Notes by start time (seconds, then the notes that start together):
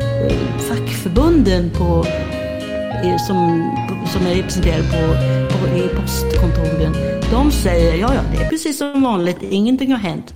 Already playing: A#2 C#5
0.01 A#2 C#4, closed hi-hat
0.30 F4 G#4, kick, snare, closed hi-hat
0.59 C#4, closed hi-hat
0.73 A#2
0.87 G#3, closed hi-hat
1.16 G#1 G#2, kick, closed hi-hat
1.45 G#1, closed hi-hat
1.73 D#2 C4, closed hi-hat
2.03 D#4 D#5, snare, closed hi-hat
2.32 C4, closed hi-hat
2.60 G#3 D#5, closed hi-hat
2.91 A#2 G#5
3.49 C#4
3.76 F4, high tom
4.05 C#4, snare
4.20 snare
4.34 G#3, floor tom
4.63 C2 C3, kick, crash
4.92 G3 D#5, closed hi-hat
5.06 C3
5.20 G3 C5, closed hi-hat
5.50 C3 A#3, snare, closed hi-hat
5.78 G3 A#4, closed hi-hat
5.92 C2
6.07 A#3 A#4, closed hi-hat
6.36 A#1 A#2 C#5, kick, closed hi-hat
6.65 F3, closed hi-hat
6.79 C#2
6.94 G#3, closed hi-hat
7.22 A#1 C#4, snare, closed hi-hat
7.51 G#3, closed hi-hat
7.65 A#1
7.79 C#4, closed hi-hat
8.08 G#1 G#2, kick, closed hi-hat
8.37 D#3 D#5, closed hi-hat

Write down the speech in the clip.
fackförbunden på, eh, som, som är representerade på, på, i postkontoren, de säger ja, ja, det är precis som vanligt, ingenting har hänt.